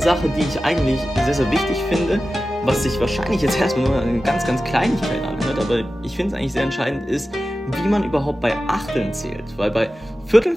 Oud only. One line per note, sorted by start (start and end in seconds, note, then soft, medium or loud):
0.02 1.17 D#4 medium
1.18 1.55 F4 loud
1.56 2.34 G4 loud
2.34 2.69 G#4 loud
2.71 3.47 G#4 loud
3.48 4.26 G4 medium
4.26 5.04 F4 medium
5.03 5.56 D#4 medium
5.42 6.52 D4 medium
6.57 7.33 F4 medium
7.33 7.72 G4 medium
7.73 8.48 D4 medium
8.50 8.88 D4 medium
8.88 10.44 D#4 medium